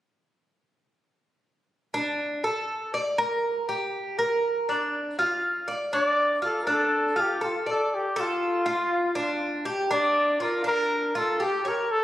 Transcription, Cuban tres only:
1.94 D4
2.44 A4
2.94 D5
3.18 A#4
3.69 G4
4.19 A#4
4.69 D4
5.19 F4
5.68 D5
5.93 D4
6.42 F4
6.67 D4
7.16 F4
7.41 A4
7.66 D5
8.16 A4
8.66 F4
9.15 D4
9.65 G4
9.91 D4
10.40 F4
10.64 D4
11.15 F4
11.40 G4
11.65 C#5

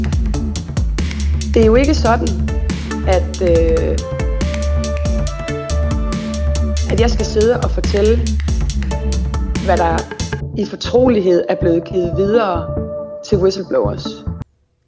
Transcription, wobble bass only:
Already playing: D2
0.12 D2
0.98 D2
1.84 D2
2.69 D2
3.55 D2
4.41 D2
5.70 D2
6.55 D2
6.98 D2
7.84 D2
8.70 C2
9.55 D2

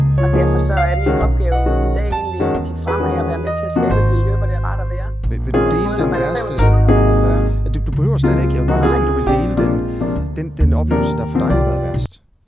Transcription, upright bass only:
Already playing: C#2
1.21 B1
2.10 F2
2.54 E2
3.90 G#1
5.23 A#1
6.58 G#1
7.92 C#2
9.26 A#1
10.16 D2
10.60 D#2
11.50 C2
11.94 B1

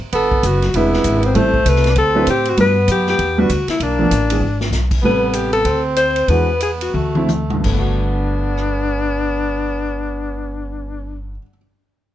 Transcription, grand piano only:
0.75 C3 G#3 D4 E4 B4
1.35 G3 A3 C4 E4 A4
2.15 F#3 C4 D4 E4 B4
2.58 G3 B3 D4 F#4 B4
3.38 G3 B3 D4 F#4 B4
3.99 F3 A3 B3 D4 A4
4.31 E3 G#3 B3 D4 G#4
5.04 C3 G3 B3 A4
6.30 E3 G#3 D4 F#4
7.16 D3 A3 C4 E4
7.53 G2
7.60 D3
7.66 A3
7.72 B3
7.78 F#4

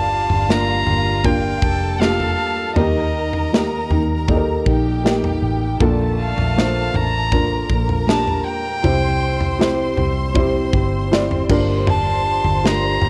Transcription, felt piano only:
Already playing: G2 A#3 D4 F4 G4
0.49 A#3 D4 F4 A#4
1.24 A#3 D4 F4 A#4
2.00 A#3 D4 F4 G4
2.76 D#3 A#3 D#4 G4 A#4
3.53 A#3 D#4 G4 A#4
4.29 A#3 D#4 G4 A4
4.37 A#4
5.04 A#3 D#4 G4 A#4
5.80 A#2 A#3 D4 F4 A4
6.56 A#3 D4 F4 C5
7.32 A#3 D4 F4 A#4
8.07 A#3 D4 F4 G4
8.83 C3 C4 E4 G4 C5
9.59 C4 E4 G4 C5
10.34 C4 E4 G4 C5
11.11 C4 E4 G4 D5
11.49 G2 D4 F4 G4 A#4
12.63 D4 F4 G4 A#4

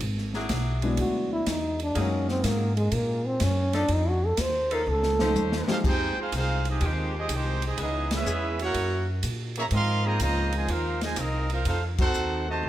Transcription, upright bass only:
0.01 G#1
0.50 B1
0.98 D2
1.47 E2
1.96 F#2
2.44 G#2
2.92 A#2
3.41 F#2
3.89 F2
4.38 D#2
4.87 C#2
5.35 D#2
5.69 muted upright bass stroke
5.84 F2
6.16 muted upright bass stroke
6.32 C2
6.81 D#2
7.29 C2
7.78 C#2
8.26 E2
8.75 F#2
9.23 A#2
9.71 G#2
10.20 C#2
10.68 D#2
11.17 C2
11.65 F2
12.14 D#2
12.63 C2

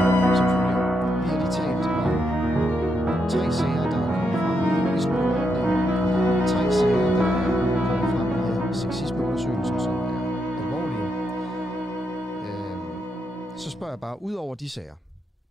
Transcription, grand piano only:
Already playing: B1 F#2 B3 D#4 F#4
0.23 B3 D#4 F#4
0.75 B3 D#4 F#4
1.02 B1
1.15 B3
1.28 D#4
1.41 F#2
1.53 B1
1.67 B3
1.79 D#4
1.93 F#2
2.05 D#2
2.18 A#3
2.30 D#4
2.43 A#2
2.56 D#2
2.69 A#3
2.82 D#4
2.94 A#2
3.07 E2
3.19 G#3
3.33 B3
3.45 B2
3.58 E2
3.70 G#3
3.83 B3
3.95 B2
4.08 F#2
4.21 A#3
4.34 E4
4.47 C#3
4.59 F#2
4.72 A#3
4.85 E4
4.98 C#3
5.11 B1
5.23 B3
5.36 D#4
5.49 F#2
5.62 B1
5.75 B3
5.88 D#4
6.01 F#2
6.14 B1
6.27 B3
6.40 D#4
6.53 F#2
6.67 B1
6.80 B3
6.93 D#4
7.07 F#2
7.20 B1
7.34 B3
7.47 E4
7.61 B2
7.75 B1
7.89 B3
8.03 E4
8.17 B2
8.31 B1
8.46 B3
8.60 E4
8.74 B2
8.89 B1
9.04 B3
9.19 E4
9.34 B2
9.50 B1
9.57 B2
9.64 B3
9.71 D#4
9.78 F#4
9.85 D#5

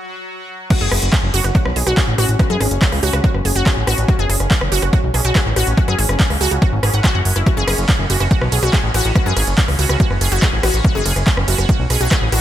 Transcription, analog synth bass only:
0.81 F#1
0.92 F#1
1.02 F#1
1.23 F#1
1.34 F#1
1.44 F#1
1.65 B1
1.76 B1
1.87 B1
2.08 A1
2.18 A1
2.29 A1
2.50 F#2
2.61 G#1
2.71 F#1
2.92 C#2
3.03 C#2
3.13 C#2
3.34 F#1
3.45 F#1
3.56 F#1
3.77 A1
3.87 A1
3.98 A1
4.19 F#1
4.30 F#1
4.40 F#1
4.61 F#1
4.72 F#1
4.82 F#1
5.03 B1
5.14 B1
5.25 B1
5.46 A1
5.56 A1
5.67 A1
5.88 F#2
5.99 G#1
6.09 F#1
6.30 C#2
6.41 C#2
6.51 C#2
6.72 G#1
6.83 G#1
6.94 G#1
7.15 F#1
7.25 F#1
7.36 F#1
7.57 F#1
7.68 F#1
7.78 F#1
7.99 F#1
8.10 F#1
8.20 F#1
8.42 B1
8.52 B1
8.63 B1
8.84 A1
8.94 A1
9.05 A1
9.26 F#2
9.37 G#1
9.47 F#1
9.68 C#2
9.79 C#2
9.89 C#2
10.11 F#1
10.21 F#1
10.32 F#1
10.53 A1
10.63 A1
10.74 A1
10.95 F#1
11.06 F#1
11.16 F#1
11.37 F#1
11.48 F#1
11.58 F#1
11.80 B1
11.90 B1
12.01 B1
12.22 A1
12.32 A1

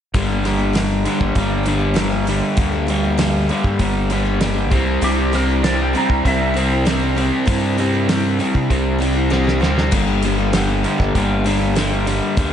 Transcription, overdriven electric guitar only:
0.14 G2 D3 G3
0.44 G2 D3 G3
0.75 G2 D3 G3
1.05 G2 D3 G3
1.37 G2 D3 G3
1.67 G2 D3 G3
1.97 G2 D3 G3
2.28 G2 D3 G3
2.59 G2 D3 G3
2.88 G2 D3 G3
3.19 G2 D3 G3
3.49 G2 D3 G3
3.80 G2 D3 G3
4.11 G2 D3 G3
4.42 G2 D3 G3
4.72 C3 G3 C4
5.03 C3 G3 C4
5.33 C3 G3 C4
5.63 C3 G3 C4
5.94 C3 G3 C4
6.25 C3 G3 C4
6.55 C3 G3 C4
6.86 C3 G3 C4
7.17 C3 G3 C4
7.48 C3 G3 C4
7.78 C3 G3 C4
8.08 C3 G3 C4
8.39 C3 G3 C4
8.70 C3 G3 C4
9.01 C3 G3 C4
9.31 C3 G3 C4
9.62 C3 G3 C4
9.93 G2 D3 G3
10.24 G2 D3 G3
10.54 G2 D3 G3
10.84 G2 D3 G3
11.16 G2 D3 G3
11.46 G2 D3 G3
11.77 G2 D3 G3
12.07 G2 D3 G3
12.38 G2 D3 G3

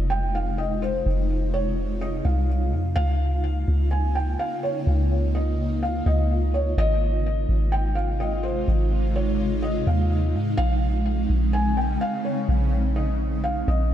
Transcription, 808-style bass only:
Already playing: F1
1.06 F1
2.25 C2
2.73 F2
2.96 C#2
3.68 C#2
4.87 C#2
6.06 C#2
6.77 G#1
7.49 G#1
8.68 G#1
9.87 D#2
10.34 G#2
10.58 A#1
11.29 A#1
12.48 A#1
13.68 A#1

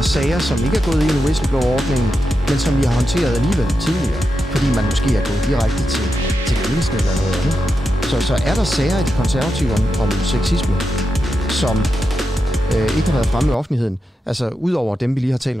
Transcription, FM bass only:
0.06 C#2
0.57 F#1
2.48 A1
3.87 C#2
5.78 C#2
6.47 F#1
8.03 A1
9.42 C#2
10.81 F#1
11.15 C#2
11.67 F#1

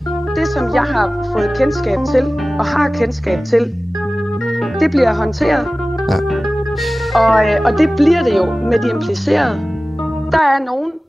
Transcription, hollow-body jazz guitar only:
1.37 G#3 D4 G4
2.39 G#3 D4 G4
3.27 D#3 A3 D4
4.61 F3 A#3 D4
5.41 F3 A#3 D4
6.30 F3 A#3 D4
7.28 A#3 E4
8.31 A3 D4
9.43 D#3 A3

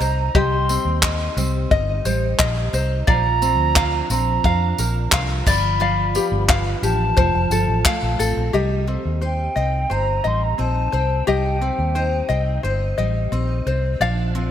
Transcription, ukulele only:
Already playing: C4 G4 D#5
0.01 C5
0.35 G4 D#5
0.70 C4
1.04 D#5
1.37 C4
1.71 D#5
2.05 C5
2.39 D#5
2.74 C5
3.07 D5 F5
3.42 C4
3.76 F5
4.11 C4
4.45 F5
4.79 A#4
5.13 F5
5.47 D5
5.81 D5 F5
6.16 G4
6.50 F5
6.83 G4
7.17 C5
7.52 A4
7.86 F5
8.19 A4
8.53 G4 D#5
8.88 C4
9.21 C5
9.56 D#5
9.90 C5
10.24 D#5
10.58 C4
10.92 C5
11.27 G4 D#5
11.61 C4
11.95 C5
12.29 D#5
12.63 C5
12.98 D#5
13.32 C4
13.67 C5
14.01 D5 F5
14.35 C4

